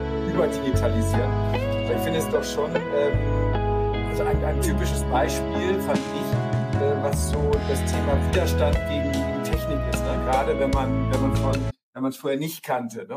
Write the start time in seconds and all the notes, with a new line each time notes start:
Already playing: C#2 C#3 A3 C#4 E4 F#4 A4 B4
0.33 A3 C#4 E4 A4
0.73 F#1 A3 C#4 E4 A4
1.13 G#1 G#2 B2 G#3 B3 E4 G#4
1.53 G#3 B3 E4 G#4 C#5
1.92 G#3 B3 E4 F#4
2.33 B1 G#3 B3 E4 B4
2.74 G#3 B3 E4 B4
3.13 G#1 G#3 B3 E4 G#4
3.52 G#3 B3 E4 G#4
3.93 G#3 B3 E4 G#4
4.33 C#2 G#2 C#3 G#3 C#4 E4 G#4
4.72 G#3 C#4 E4 G#4
5.13 G#3 C#4 E4 G#4
5.53 E2 G#3 C#4 E4 G#4
5.93 G#3 C#4 E4 G#4, snare
6.32 G#3 C#4 E4 F#4, high tom
6.53 high tom
6.73 G#3 C#4 E4 F#4, mid tom
7.12 D#2 G#3 C#4 E4 F#4, floor tom
7.33 floor tom
7.53 E2 B2 G#3 B3 E4 G#4, kick, crash
7.93 G#3 B3 E4 G#4, closed hi-hat
8.12 E2
8.32 E2 G#3 B3 B4, cross-stick, closed hi-hat
8.73 G#3 B3 E4 B4 E5, kick, closed hi-hat
9.13 G#3 B3 E4 G#4, closed hi-hat
9.53 B1 G#3 B3 E4 G#4 D#5, kick, closed hi-hat
9.93 G#3 B3 E4 G#4, cross-stick, closed hi-hat
10.33 G#3 B3 E4 B4 C#5, closed hi-hat
10.73 A1 A2 C#3 E3 A3 C#4 E4 A4, kick, closed hi-hat
11.13 A3 C#4 E4 G#4, closed hi-hat
11.33 A1, cross-stick
11.53 A3 C#4 E4 A4, cross-stick, closed hi-hat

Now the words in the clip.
überdigitalisieren. Weil ich finde es doch schon, ähm, also ein, ein typisches Beispiel fand ich, äh, was so das Thema Widerstand gegen, gegen Technik ist. Ne? Gerade wenn man, wenn man von, wenn man es vorher nicht kannte ne?